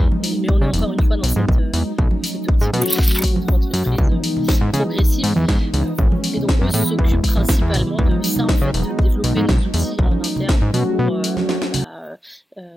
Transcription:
Already playing: analog polysynth F#3
0.00 analog polysynth G#3 B3 D#4
0.12 high conga
0.24 open hi-hat
0.48 kick
0.61 analog synth bass C#3
0.73 analog synth bass E1, analog polysynth F#3 G#3 B3 D#4, open hi-hat, high conga
0.99 kick
1.23 analog synth bass B1, open hi-hat
1.36 analog synth bass G#2, high conga
1.48 analog synth bass B1, kick
1.73 analog synth bass E2, analog polysynth F#3 G#3 B3 D#4, open hi-hat
1.97 analog synth bass B1, analog polysynth F#3 A3 C#4 D#4, kick
2.11 high conga
2.24 open hi-hat
2.48 kick
2.61 analog synth bass G#2
2.72 analog synth bass B2, analog polysynth F#3 A3 C#4 F#4, open hi-hat, high conga
2.98 kick
3.23 kick, open hi-hat
3.36 high conga
3.48 kick
3.73 analog synth bass F#2, open hi-hat
3.86 analog synth bass B1
3.97 analog synth bass C#2, analog polysynth E3 G#3 B3 D#4, kick
4.12 high conga
4.24 open hi-hat
4.37 low conga
4.48 kick, snare
4.61 analog synth bass G#2
4.72 analog synth bass C#3, analog polysynth E3 G#3 B3 D#4, open hi-hat, high conga
4.98 kick
5.23 analog synth bass G#2, open hi-hat
5.36 analog synth bass E2, high conga
5.48 analog synth bass G#2, kick, snare
5.73 analog synth bass C#2, analog polysynth E3 G#3 B3 D#4, open hi-hat
5.97 analog synth bass A1, analog polysynth E3 G#3 B3 C#4, kick
6.12 high conga
6.24 open hi-hat
6.37 low conga
6.49 kick, snare
6.61 analog synth bass F#2
6.72 analog synth bass A2, analog polysynth E3 G#3 B3 E4, open hi-hat, high conga
6.99 analog synth bass E2, kick
7.12 analog synth bass E1
7.24 kick, open hi-hat
7.36 analog synth bass A1, high conga
7.49 kick, snare
7.62 analog synth bass E2
7.74 analog synth bass A1, open hi-hat, low conga
7.97 analog synth bass E2, analog polysynth F#3 G#3 B3 D#4, kick
8.11 high conga
8.24 open hi-hat
8.36 low conga
8.49 kick, snare
8.62 analog synth bass C#3
8.73 analog synth bass E1, analog polysynth F#3 G#3 B3 D#4, open hi-hat, high conga
8.99 kick
9.24 analog synth bass B1, open hi-hat
9.36 analog synth bass G#2, high conga
9.49 analog synth bass B1, kick, snare
9.73 analog synth bass E2, analog polysynth F#3 G#3 B3 D#4, open hi-hat
9.98 analog synth bass B1, analog polysynth F#3 A3 C#4 D#4, kick
10.11 high conga
10.24 open hi-hat
10.36 low conga
10.49 kick, snare
10.62 analog synth bass G#2
10.73 analog synth bass B2, analog polysynth F#3 A3 C#4 F#4, open hi-hat, high conga
10.99 analog synth bass B2
11.24 open hi-hat
11.37 snare, high conga
11.49 snare
11.62 snare
11.74 open hi-hat, low conga

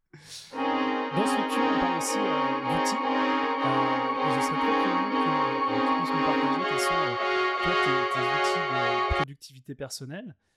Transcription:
0.54 string section C4 C#4 D#4 G#4 A#4, synth texture C#6
1.11 string section C4 C#4 D#4 G#4 A#4
1.49 string section C4 C#4 D#4 G#4 A#4
2.06 string section C4 C#4 D#4 G#4 A#4
2.63 string section C4 C#4 D#4 G#4 A#4
3.01 string section C4 C#4 D#4 G#4 A#4
3.58 string section C4 C#4 D#4 G#4 A#4
4.15 string section C4 C#4 D#4 G#4 A#4
4.53 string section C4 C#4 D#4 G#4 A#4
5.10 string section C4 C#4 D#4 G#4 A#4
5.67 string section C4 C#4 D#4 G#4 A#4
6.05 string section C4 C#4 D#4 G#4 A#4
6.62 string section F#4 G#4 C#5 D#5 F5
7.18 string section F#4 G#4 C#5 D#5 F5
7.57 string section F#4 G#4 C#5 D#5 F5
8.14 string section F#4 G#4 C#5 D#5 F5
8.71 string section F#4 G#4 C#5 D#5 F5
9.09 string section F#4 G#4 C#5 D#5 F5

